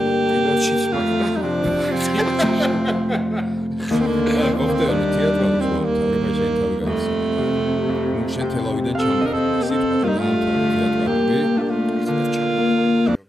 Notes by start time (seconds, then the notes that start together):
Already playing: G2 D3 A#3 D4 G4
0.92 F2 A3 F4
1.36 G3 D#4
1.41 C3 F3 D4
1.91 F3 C4
2.42 A3
3.91 D#2 D#3 A#3
3.99 D#3 C4
4.05 D3 A#3
4.40 A#2 D#3 C4
4.53 F3 C4 D4
4.57 D#3
4.69 D3 A#3 C4
4.73 D#3
4.88 D#3 G3 D4
5.39 G3
5.61 D#3 C4
5.79 D#3 C4
5.85 D#3 A#3
6.81 D3 A#3
6.86 F2 C3 A3
7.38 C3
7.89 F2
8.40 C3 G5
8.95 C4 A4 F5
9.21 D#5
9.26 D4 A#4
9.33 C4 A4
9.61 A#3 G4
9.67 C4 A4
10.02 G2 A#3 F4
10.07 G3 D#4
10.16 A3 F4
10.54 D3
11.05 A#2 A#3 G4
11.56 A3 D4 F4
11.61 A#3 G4
11.70 A3 F4
12.06 D3 A#3 F4
12.57 A#3
13.07 F2 F3 D4